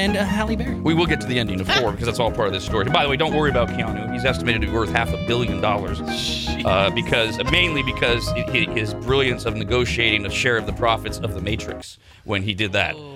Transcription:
0.07 F#2 A#3 C#4 F#4 G#5, cajon slap, low conga
0.18 cajon slap
0.27 A#5, cajon bass, high conga
0.37 C#2
0.47 A#3 C#4 D#4, cajon slap
0.58 cajon slap, high conga
0.67 F#2 A#3 C#4 F4, cajon bass
0.87 A#3 C#4 F#4, cajon slap, low conga
0.97 cajon slap
1.06 G#2 F#5, cajon bass
1.19 C4 D#4 G#4
1.27 C4 D#4 G#4, cajon slap, high conga
1.37 F#2, cajon slap, low conga
1.47 C4 D#4 G#4, cajon bass
1.67 G#2 C4 D#4 G#4, cajon slap, low conga
1.77 cajon slap
1.87 cajon bass, high conga
1.97 D#2, high conga
2.07 C4 D#4 G#4, cajon slap
2.17 cajon slap, high conga
2.27 G#2 C4 D#4 G#4, cajon bass
2.37 cajon slap, high conga
2.47 C4 D#4 G#4, cajon slap, low conga
2.57 cajon slap
2.67 B1 D#5, cajon bass
2.78 B3 D#4 F#4
2.87 B3 D#4 F#4 F#5, cajon slap
2.97 A#1, cajon slap, low conga
3.07 B3 D#4 F#4, cajon bass
3.27 B1 B3 D#4 F4, cajon slap, low conga
3.31 G#5
3.38 cajon slap
3.48 F#5, cajon bass, high conga
3.57 F#2 F#5, high conga
3.64 B3 D#4 F#4 F#5, cajon slap
3.72 F#5
3.78 F#5, cajon slap, high conga
3.85 B1 B3 D#4 F#4 F#5, cajon bass
3.92 F#5
4.01 F#5
4.07 B3 D#4 F#4 F#5, cajon slap, low conga
4.17 F#5, cajon slap
4.27 E2 E5, cajon bass
4.38 B3 E4 G#4
4.48 B3 E4 B4, cajon slap
4.58 D2, cajon slap, low conga
4.67 B3 E4 G#4 B4, cajon bass
4.87 E2 B3 E4 G#4, cajon slap, low conga
4.98 cajon slap
5.06 D5, cajon bass, high conga
5.17 B1, high conga
5.27 B3 E4 G#4, cajon slap
5.39 cajon slap, high conga
5.46 E2 B3 E4 G#4 D5, cajon bass
5.59 cajon slap
5.67 B3 E4 A#4, cajon slap, low conga
5.78 cajon slap
5.87 D#2 D#5, cajon bass
5.98 A#3 D#4 G4
6.08 A#3 D#4 F4 G5, cajon slap
6.17 C#2, cajon slap, low conga
6.28 A#3 D#4 A#4, cajon bass
6.46 D#2 A#3 D#4 F4 G#5, cajon slap, low conga
6.58 cajon slap
6.68 A#5, cajon bass, high conga
6.74 A#1 A#5
6.79 A#5, high conga
6.87 A#3 D#4 F4 A#5, cajon slap
6.96 A#5, cajon slap, high conga
7.04 A#5
7.08 D#2 A#3 D#4 G4 A#5, cajon bass
7.21 A#5
7.27 A#3 D#4 A#4 A#5, cajon slap, low conga
7.34 A#5
7.39 cajon slap
7.46 G#1 C6, cajon bass
7.55 C4 D#4 G#4 C6
7.64 C6, high conga
7.68 C4 D#4 G#4 C6, cajon slap
7.78 F#1 C6, cajon slap, low conga
7.86 C4 D#4 G#4 C6, cajon bass
7.94 C6
8.02 C6
8.07 G#1 C4 D#4 G#4 C6, cajon slap, low conga
8.15 C6, cajon slap
8.27 D#5, cajon bass, high conga
8.38 D#2, high conga
8.48 C4 D#4 G#4 C5, cajon slap
8.58 cajon slap, high conga
8.67 G#1 C4 D#4 F4 G#4, cajon slap
8.88 C4 D#4 F4, cajon slap, low conga
8.98 cajon slap
9.07 G#1, cajon bass
9.18 C4 D#4 G#4
9.27 C4 D#4 G#4, cajon slap, high conga
9.38 cajon slap
9.48 G#1 C4 D#4 G#4, cajon bass
9.59 high conga
9.68 D#2 C4 D#4 G#4, cajon slap, low conga
9.78 cajon slap, high conga
9.88 cajon bass, cajon slap, high conga
9.99 C4 D#4 F4
10.09 C4 D#4 G#4, cajon slap
10.19 cajon slap
10.27 G#2 C4 D#4 G#4, cajon bass, low conga
10.49 cajon slap, low conga
10.58 D#2 C4 D#4 F#4, cajon slap
10.68 G#1, cajon bass
10.79 C4 D#4 F4
10.88 C4 D#4 G#4, cajon slap
10.98 cajon slap
11.08 G#1 C4 D#4 G#4, cajon bass
11.19 high conga
11.28 D#2 C4 D#4 G#4, cajon slap
11.38 cajon slap, high conga
11.48 cajon bass, cajon slap, high conga
11.58 C4 D#4 G#4
11.68 C4 D#4 F#4, cajon slap

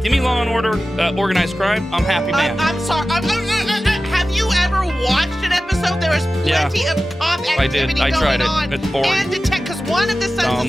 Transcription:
Already playing: F3 C4 F4 A4 C5 F5
0.10 D2 D3 F#3 C4 D4 A4 C5, kick, ride
0.15 F5
0.35 D5 F#5
0.73 A#1 F#3 C4 D4 A4, ride
1.35 A1 F#3 C4 D4 A4 C5, snare, ride
1.76 C4 D4 A4
1.98 G1 G2 D3 G3 A3 A#3 D4 G4 D5 F#5, kick, ride
2.19 A#3 G5
2.39 ride
2.47 C5
2.60 G3 A#3 D4 A#4, ride
2.64 G4
3.02 G3 A#3 D4 G4
3.22 G3 A#3 D4 G4 A#4, snare, ride
3.63 G3 A#3 D4 G4 A4
3.85 C2 C3 G3 D4 E4 G4 A#4 E5 G5, kick, ride
4.11 C5
4.47 G3 D4 E4 G4, ride
4.87 D4 E4 G4 C5
5.09 G3 D4 E4 G4, snare, ride
5.31 A4
5.50 D4 E4 F4 G4
5.71 F2 F3 C4 F4 A4 C5 F5 G5, kick, ride
5.99 A5
6.12 A4, ride
6.33 F3 C4 F4 A4, ride
6.75 D5
6.95 F3 C4 F4 A4 C5, snare, ride
7.38 C5
7.58 C2 C3 G3 C4 D4 G4 C5 D5 G5, kick, ride
8.20 A#1 G3 C4 D4 G4, ride
8.83 A1 G3 C4 D4 G4 A4, snare, ride
9.23 C4 D4 G4
9.44 G1 G2 D3 G3 A#3 C4 D4 G4 D5 G5, kick, ride
9.69 A#3
9.85 A#4, ride
10.07 G3 A#3 D4 G4, ride
10.46 G3 A#3 D4 G4 A4

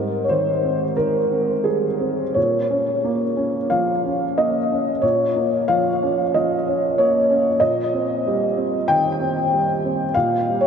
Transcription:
Already playing: G#2 G3 C4 A#4
0.24 C#5
0.29 D#3 C5
0.64 C4
0.97 D#3 A#4
1.32 C4
1.64 G3 G#4
2.00 C4
2.34 A#2 C#5
2.70 C#4
3.04 A#3
3.37 C#4
3.70 F3 F5
4.05 C#4
4.38 A#3 D#5
4.72 C#4
5.02 A#2 C#5
5.36 A#3
5.68 F3 F5
6.03 C#4
6.34 F3 D#5
6.67 C#4
6.98 A#3 C#5
7.30 C#4
7.60 A#2 D#5
7.93 C4
8.27 G3
8.57 C4
8.88 D#3 G5
9.20 C4
9.53 G3
9.84 C4
10.14 A#2 F5
10.48 G3
10.61 C#5

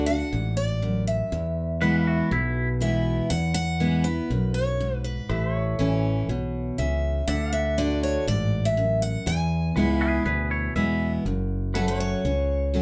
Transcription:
Already playing: D2 D5 F#5
0.06 D4 F#4 F#5
0.33 A1 G#2
0.57 D5
0.82 F#2
1.07 E5
1.32 E2
1.81 E3 G#3 B3 E4 B4 F#5
2.07 F#4 E5
2.31 B1 B2 E4
2.80 E3 G#3 B3 E4 E5
3.30 E2 F#5
3.54 F#5
3.80 E3 G#3 B3 E4
4.04 B3 E4 B4
4.30 B1 F#2
4.54 C#5
4.80 G#2
5.04 B4
5.29 A1 A2 B4 E5
5.54 C#5
5.79 A1 E3 A3 C#4 E4
6.29 B1 B2
6.78 C#2 C#3 E5
7.28 D2 D3 D5 E5 F#5
7.53 E5 F#5
7.78 D3 A3 D4 F#4 D5
8.03 C#5
8.27 A1 G#2 D5
8.65 E5
8.77 F#2
9.02 F#5
9.26 E2 G#5
9.76 C#2 E3 G#3 B3 E4 B4 F#5
10.01 G#4 B4 E5
10.25 D2 B2 G#4 B4
10.50 E4 C#5
10.76 E2 E3 G#3 B3 E4 E5
11.25 F#1 F#2
11.74 F#3 A3 C#4 F#4 A4 B4 F#5
11.88 B4
11.99 C#5
12.25 C#2 C#3
12.74 F#3 A3 C#4 F#4

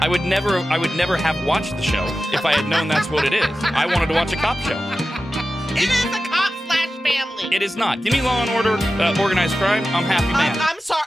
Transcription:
Already playing: C2 C3 G3 C4
0.13 C3 G3 C5 G5, closed hi-hat
0.48 C3 G3 D#4 F5, closed hi-hat
0.83 C3 G3 C5 D#5, snare, closed hi-hat
1.02 A#1
1.16 C3 G3 G4, closed hi-hat
1.52 C3 G3 C4, closed hi-hat
1.71 A1
1.87 G#1 G#3 A#3 D#4 C5, kick, closed hi-hat
2.21 G#3 A#3 C5, closed hi-hat
2.56 G#2 G#3 A#3 D#4, closed hi-hat
2.91 G#3 A#3 C5, snare, closed hi-hat
3.09 D#2
3.26 G#3 A#3 G#4, closed hi-hat
3.44 D2
3.59 G#3 A#3, closed hi-hat
3.63 A#3
3.95 G1 G3 D#4 G4, kick, closed hi-hat
4.28 G3 D#4 A#4 G5, closed hi-hat
4.64 G2 G3 A#3 D#4 F5, closed hi-hat
4.97 G3 D#4 A#4 D#5, snare, closed hi-hat
5.18 C2
5.33 G3 D#4 D5, closed hi-hat
5.68 G3 D#4 A#4, closed hi-hat
5.87 G1
6.02 A#3 C4 F4 C5
6.38 A#3 C4 A#4
6.73 A#3 C4
7.07 A#3 C4 A#4
7.42 A#3 C4 F4
7.78 A#3 C4
8.11 C2 C3 G3 A#3 D#4 G4 A#4 D#5 G5 C6, kick, crash, ride, tambourine
8.47 C3 G3 A#3 D#4 G4 A#4, ride, tambourine
8.65 G2
8.79 C3 G3 A#3 D#4 G4 F5, kick, ride, tambourine
8.83 A#4
9.07 D5
9.15 C3 G3 A#3 D#4 G4 A#4 D#5, snare, ride
9.34 C2
9.49 C3 G3 A#3 D#4 G4 A#4, ride, tambourine
9.67 C3
9.84 C3 G3 A#3 D#4 G4 A#4 F5, ride
10.02 tambourine
10.17 A#2 C3 G3 G4 D#5 F5, kick, ride, tambourine
10.21 A#3 D#4 A#4
10.52 C3 G3 A#3 D#4 G4 A#4, ride, tambourine

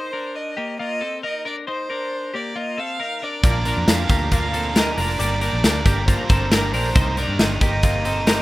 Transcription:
Already playing: D#4 C5
0.13 D4 A#4
0.35 D#5
0.57 A#3 G4
0.79 A#3 F4 D#5
1.01 C4 A4
1.23 D#4 A#4 D#5
1.45 D4 A#4 D5
1.67 D#4 C5
1.90 D4 A#4
2.34 A#3 G4 D5
2.56 A#3 F4 D#5
2.78 C4 A4 F5
3.00 D#4 A#4
3.22 D4 A#4 D5
3.43 A#1 A#2 D3 F3 A#3 D4 F4 A#4 D5, kick, closed hi-hat, tambourine
3.65 F3 A#3 D4 F4 A#4, closed hi-hat, tambourine
3.77 F2
3.87 F2 F3 A#3 D4 F4 A#4 F5, snare, closed hi-hat, tambourine
4.09 D2 F3 A#3 D4 F4 G4 A#4, kick, closed hi-hat, tambourine
4.31 A#2 D3 F3 A#3 D4 F4 A#4 F5, kick, snare, closed hi-hat, tambourine
4.53 F3 A#3 C4 D4 F4 A4 A#4, closed hi-hat, tambourine
4.75 F3 A#3 D4 F4 A#4 D#5, snare, closed hi-hat, tambourine
4.91 D#5
4.97 F1 F3 A#3 D4 F4 A#4 D5, open hi-hat, tambourine
5.19 G1 G2 D3 G3 A#3 D4 G4 A#4 D5, closed hi-hat
5.41 G3 A#3 D4 G4 A#4, closed hi-hat, tambourine
5.53 A#1
5.63 D2 G3 A#3 D4 G4 A#4, snare, closed hi-hat, tambourine
5.86 G1 G3 A#3 D4 G4 A#4, kick, closed hi-hat, tambourine
6.08 G2 D3 G3 A#3 D4 F4 G4 A#4 C5, kick, snare, closed hi-hat, tambourine
6.29 G1 G3 A#3 C4 D4 G4 A4 A#4, kick, closed hi-hat, tambourine
6.51 G3 A#3 D4 G4 A#4, snare, closed hi-hat, tambourine
6.73 A#1 G3 A#3 D4 G4 A#4 C5, open hi-hat, tambourine
6.95 C2 C3 G3 A#3 C4 D#4 G4 A#4 C5, kick, closed hi-hat
7.17 A#3 C4 D4 D#4 G4 A#4 D5, closed hi-hat, tambourine
7.28 G2
7.39 G1 G3 A#3 C4 D#4 G4 A#4 D#5, snare, closed hi-hat, tambourine
7.61 G1 A#3 C4 D#4 G4 A#4 D#5, kick, closed hi-hat, tambourine
7.83 C3 G3 A#3 C4 D#4 F4 G4 A#4, kick, closed hi-hat, tambourine
8.05 A#3 C4 D#4 G4 A4 A#4, closed hi-hat, tambourine
8.27 G3 A#3 C4 D#4 G4 A#4, snare, closed hi-hat, tambourine

